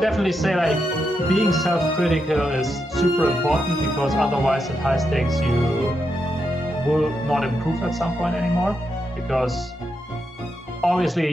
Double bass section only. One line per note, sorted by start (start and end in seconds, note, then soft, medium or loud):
0.09 0.17 D#2 medium
0.37 0.45 D#2 medium
0.65 0.73 D#2 medium
0.93 1.01 D#2 medium
1.22 1.30 D#2 medium
1.50 1.58 D#2 medium
1.79 1.87 D#2 medium
2.08 2.16 D#2 medium
2.36 2.44 C#2 medium
2.65 2.73 C#2 medium
2.94 3.02 C#2 medium
3.22 3.30 C#2 medium
3.51 3.59 C#2 medium
3.80 3.88 C#2 medium
4.09 4.17 C#2 medium
4.37 4.45 C#2 medium
4.66 5.77 D#2 medium
5.81 7.03 F1 medium
7.02 9.26 A#1 medium
9.51 9.59 A#1 soft
9.81 9.89 A#1 soft
10.10 10.18 A#1 soft
10.39 10.47 A#1 soft
10.68 10.76 A#1 soft
10.97 11.05 A#1 soft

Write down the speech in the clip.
definitely say like being self-critical is super important because otherwise at high stakes you will not improve at some point anymore because obviously